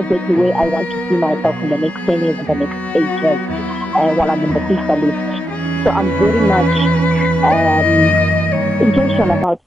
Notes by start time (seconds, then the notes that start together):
Already playing: B2 F#3 B3 D#4
0.36 B2 A#4
0.90 F#3 B3
1.43 B2 G#4
1.95 F#3 B3
2.47 D#2 F#3 B3 F#4
2.98 F#3 B3
3.49 D#2 E4
3.98 F#3 B3
4.49 D#2 D#4
4.99 F#3 B3
5.49 E2 E3 C#4 G#4
6.01 B4
7.50 F#2 E3 A#3 D#5
8.52 G2 D#3 A#3 C#5